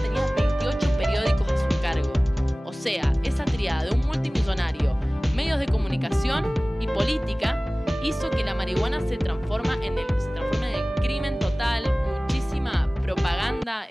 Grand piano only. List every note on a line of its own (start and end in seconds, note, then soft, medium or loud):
0.00 0.17 B4 medium
0.15 0.38 C5 medium
0.37 1.06 D5 loud
1.03 1.13 E5 loud
1.14 1.26 E5 loud
1.25 1.30 D5 loud
1.47 2.10 C5 medium
6.11 6.45 G4 medium
6.44 6.90 A4 medium
6.88 6.93 C5 medium
6.99 7.41 C5 medium
7.43 7.89 E5 loud
7.87 8.22 D5 loud
8.20 8.30 C5 medium
8.31 8.77 C5 loud
8.75 9.62 A4 medium
9.63 9.98 A4 medium
9.97 10.43 B4 medium
10.41 10.76 C5 medium
10.74 11.88 D5 loud
11.84 12.07 C5 medium
12.06 12.91 G4 medium
13.16 13.51 G4 medium
13.49 13.63 A4 medium